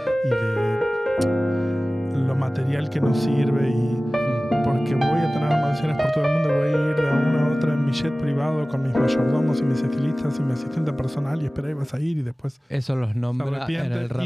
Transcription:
0.07 0.32 C5 medium
0.31 0.56 A#4 medium
0.56 0.81 G#4 medium
0.81 1.06 A#4 medium
1.06 1.76 C5 medium
1.17 2.25 G#2 medium
1.17 2.25 F3 soft
1.17 2.25 C4 medium
3.02 4.50 A#2 medium
3.02 4.49 D3 soft
3.02 4.50 A3 medium
4.14 4.49 D5 medium
4.51 4.85 A#2 soft
4.51 4.84 D3 soft
4.51 4.85 A3 soft
4.51 5.03 F5 medium
5.01 5.52 G5 loud
5.51 6.01 F5 loud
5.99 6.25 D#5 medium
6.24 6.47 D5 medium
6.49 6.75 C5 medium
6.74 6.96 A#4 medium
6.98 7.68 A#4 medium
7.10 8.92 C3 medium
7.10 8.92 D#3 medium
7.10 8.93 A#3 medium
8.95 11.88 A#3 medium
8.95 11.88 C4 medium
8.95 11.88 D#4 medium
8.95 11.88 G4 medium
8.95 9.04 B4 medium
9.04 11.88 C5 medium

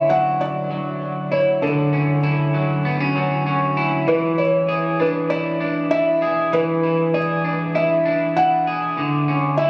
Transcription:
0.00 1.62 D3 medium
0.00 0.40 C#4 soft
0.00 1.31 E4 medium
0.00 0.11 E5 medium
0.09 0.70 F#3 medium
0.09 0.41 F#5 loud
0.41 1.35 D5 loud
0.71 2.54 F#3 medium
1.31 2.23 E4 medium
1.31 1.63 C#5 medium
1.62 4.07 D3 loud
1.62 2.20 A4 medium
1.93 2.85 C#4 medium
2.23 3.77 E4 medium
2.54 3.15 F#3 medium
2.85 3.00 B3 medium
3.00 3.45 C#4 medium
3.16 4.41 F#3 medium
3.46 4.14 C#4 medium
3.77 4.38 E4 medium
4.08 6.52 E3 medium
4.08 4.39 B4 medium
4.38 5.30 E4 medium
4.38 5.01 C#5 medium
4.68 6.21 G#4 medium
5.00 5.60 D4 medium
5.00 5.31 B4 medium
5.30 5.91 E4 medium
5.30 5.93 D5 medium
5.60 7.44 D4 medium
5.91 6.83 E4 medium
5.91 6.54 E5 loud
6.22 7.13 G#4 medium
6.53 8.97 E3 medium
6.53 7.16 B4 loud
6.83 7.75 E4 soft
7.14 8.66 G#4 medium
7.14 7.71 D5 medium
7.44 8.05 D4 medium
7.75 8.36 E4 medium
7.75 8.38 E5 medium
8.06 9.28 D4 medium
8.37 9.59 E4 medium
8.37 8.79 F#5 loud
8.67 9.04 G#4 medium
8.98 9.69 D3 medium
9.28 9.69 C#4 medium
9.57 9.69 E4 medium
9.57 9.69 E5 medium

